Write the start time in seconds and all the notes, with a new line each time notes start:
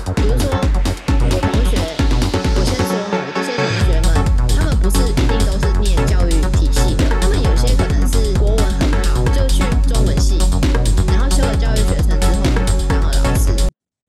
Already playing: riser
0.06 F#2, closed hi-hat
0.17 F#3 C#4 A4, kick, snare, closed hi-hat
0.29 B2, closed hi-hat
0.40 F#2, snare, open hi-hat
0.52 F#2 F#3 C#4 A4, closed hi-hat
0.63 kick, snare, closed hi-hat
0.74 F#3, closed hi-hat
0.85 F#2, snare, open hi-hat
0.97 closed hi-hat
1.08 F#3 C#4 A4, kick, snare, closed hi-hat
1.20 B2, closed hi-hat
1.31 F#2, snare, open hi-hat
1.43 F#2 F#3 C#4 A4, closed hi-hat
1.54 kick, snare, closed hi-hat
1.65 F#3, closed hi-hat
1.76 F#2, snare, open hi-hat
1.88 closed hi-hat
1.99 F#3 C#4 A4, kick, snare, closed hi-hat
2.11 B2, snare, closed hi-hat
2.22 F#2, snare, open hi-hat
2.34 F#2 F#3 C#4 A4, snare, closed hi-hat
2.44 F#3 C#4 A4, kick, snare, closed hi-hat
2.56 B2, snare, closed hi-hat
2.67 F#2, snare, open hi-hat
2.79 F#2 F#3 C#4 A4, snare, closed hi-hat
2.90 F#3 C#4 A4, reverse cymbal
3.13 F#3 C#4 A4
3.35 F#3 C#4 A4
3.58 F#3 C#4 A4, high tom
3.70 mid tom
3.81 F#2 F#3 C#4 A4, kick, closed hi-hat, ride, tambourine, sub drop
3.93 closed hi-hat
4.04 F#1 F#3, open hi-hat, ride, tambourine
4.15 F#1 F#2 F#3 C#4 A4, closed hi-hat, tambourine
4.26 kick, closed hi-hat, ride, tambourine
4.38 B2, closed hi-hat
4.49 F#1 G2, open hi-hat, ride, tambourine
4.61 F#1 F#2, closed hi-hat, tambourine
4.72 kick, closed hi-hat, ride, tambourine
4.84 F#3, closed hi-hat
4.94 F#1 F#2 F#3 C#4 A4, open hi-hat, ride, tambourine
5.06 F#1, closed hi-hat, tambourine
5.17 B2, kick, snare, closed hi-hat, ride, tambourine
5.29 G2 F#3 C#4 A4, cross-stick, closed hi-hat
5.40 F#1 F#2, open hi-hat, ride, tambourine
5.52 F#1, closed hi-hat, tambourine
5.63 F#3 C#4 A4, kick, cross-stick, closed hi-hat, ride, tambourine
5.75 F#2, closed hi-hat
5.85 F#1, open hi-hat, ride, tambourine
5.97 F#1 B2 F#3 C#4 A4, closed hi-hat, tambourine
6.08 G2, kick, closed hi-hat, ride, tambourine
6.20 F#2, closed hi-hat
6.31 F#1, open hi-hat, ride, tambourine
6.43 F#1 F#3, closed hi-hat, tambourine
6.54 F#2, kick, closed hi-hat, ride, tambourine
6.66 closed hi-hat
6.76 F#1 B2 F#3 C#4 A4, open hi-hat, ride, tambourine
6.88 F#1 G2, closed hi-hat, tambourine
6.99 F#2, kick, snare, closed hi-hat, ride, tambourine
7.11 F#3 C#4 A4, cross-stick, closed hi-hat
7.22 F#1 F#3, open hi-hat, ride, tambourine
7.34 F#1 F#2, closed hi-hat, tambourine
7.44 F#3 C#4 A4, kick, closed hi-hat, ride, tambourine
7.56 B2, closed hi-hat
7.67 F#1 G2, open hi-hat, ride, tambourine
7.79 F#1 F#2 F#3 C#4 A4, closed hi-hat, tambourine
7.90 kick, closed hi-hat, ride, tambourine
8.02 F#3, closed hi-hat
8.13 F#1 F#2, open hi-hat, ride, tambourine
8.25 F#1, closed hi-hat, tambourine
8.35 B2, kick, closed hi-hat, ride, tambourine
8.47 G2, closed hi-hat
8.58 F#1 F#2 F#3 C#4 A4, open hi-hat, ride, tambourine
8.70 F#1, closed hi-hat, tambourine
8.81 F#3, kick, snare, closed hi-hat, ride, tambourine
8.93 F#2 F#3 C#4 A4, cross-stick, closed hi-hat
9.04 F#1, open hi-hat, ride, tambourine
9.15 F#1 B2, closed hi-hat, tambourine
9.26 G2 F#3 C#4 A4, kick, cross-stick, closed hi-hat, ride, tambourine
9.38 F#2, closed hi-hat
9.49 F#1, open hi-hat, ride, tambourine
9.61 F#1 F#3 C#4 A4, closed hi-hat, tambourine
9.72 F#2, kick, closed hi-hat, ride, tambourine
9.84 closed hi-hat
9.95 F#1 B2, open hi-hat, ride, tambourine
10.06 F#1 G2, closed hi-hat, tambourine
10.17 F#2, kick, closed hi-hat, ride, tambourine
10.29 closed hi-hat
10.40 F#1 F#3, open hi-hat, ride, tambourine
10.52 F#1 F#2, closed hi-hat, tambourine
10.63 kick, snare, closed hi-hat, ride, tambourine
10.75 B2, cross-stick, closed hi-hat
10.85 F#1 G2, open hi-hat, ride, tambourine
10.97 F#1 F#2, closed hi-hat, tambourine
11.08 F#2 F#3 C#4 A4, kick, closed hi-hat, ride, tambourine
11.20 closed hi-hat
11.31 F#1 F#3, open hi-hat, ride, tambourine
11.43 F#1 F#2 F#3 C#4 A4, closed hi-hat, tambourine
11.54 kick, closed hi-hat, ride, tambourine
11.65 B2, closed hi-hat
11.76 F#1 G2, open hi-hat, ride, tambourine
11.88 F#1 F#2, closed hi-hat, tambourine
11.99 kick, closed hi-hat, ride, tambourine
12.11 F#3, closed hi-hat
12.22 F#1 F#2 F#3 C#4 A4, open hi-hat, ride, tambourine
12.34 F#1, closed hi-hat, tambourine
12.44 B2, kick, snare, closed hi-hat, ride, tambourine
12.56 G2 F#3 C#4 A4, cross-stick, closed hi-hat
12.67 F#1 F#2, open hi-hat, ride, tambourine
12.79 F#1, closed hi-hat, tambourine
12.90 F#3 C#4 A4, kick, cross-stick, closed hi-hat, ride, tambourine
13.02 F#2, closed hi-hat
13.13 F#1, open hi-hat, ride, tambourine
13.24 F#1 B2 F#3 C#4 A4, closed hi-hat, tambourine
13.35 G2, kick, closed hi-hat, ride, tambourine
13.47 F#2, closed hi-hat
13.58 F#1, open hi-hat, ride, tambourine